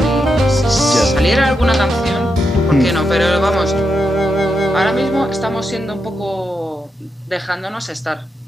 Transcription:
0.00 A#1 A#3 D4, brush sweep, kick, snare
0.24 C4 D#4, kick
0.37 G1 G3 C4, kick, snare, hi-hat pedal
0.63 G3 A#3, snare
0.76 A#1 A#3 D4, brush sweep, kick, snare
1.01 G3 C4, kick, ride
1.16 D2, hi-hat pedal
1.44 G#3 C4, snare
1.59 D#2 G3 C4
1.75 snare
1.89 G3 A#3, snare
2.05 F2, snare, hi-hat pedal
2.36 D#2 G3 A#3 D4 F4, kick, crash
2.54 D#2 D#3 G3 D4 F4

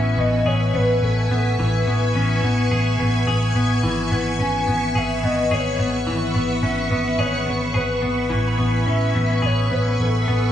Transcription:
Already playing: A1 E3 B3 C#4 B4 E5 G#5 C#6
0.18 A1 B3 D#5
0.46 A1 G#4 C#5
0.74 A1 B3 B4
1.02 A1 A4
1.30 A1 B3
1.59 A1 E3
1.87 A1 B3
2.15 A1 C#4
2.43 A1 B3
2.71 A1 G#4
2.99 A1 B3
3.27 A1 G#4
3.55 A1 B3
3.83 G#1 E3 B4 E5
4.12 G#1 B3
4.39 G#1 C#4 G#5
4.67 G#1 B3
4.95 G#1 G#4 E5
5.24 G#1 B3 D#5
5.51 G#1 G#4 C#5
5.79 G#1 B3
6.07 G#1 E3 F#5
6.34 G#1 B3
6.63 G#1 C#4 E5
6.91 G#1 B3
7.19 G#1 G#4 C#5
7.46 G#1 B3
7.74 G#1 G#4 B4
8.02 G#1 B3
8.30 A1 E3 E5 G#5
8.48 B5
8.58 A1 B3
8.86 A1 C#4 E5
9.15 A1 B3
9.42 A1 G#4 C#5
9.71 A1 B3 B4
10.00 A1 A4
10.28 A1 B3

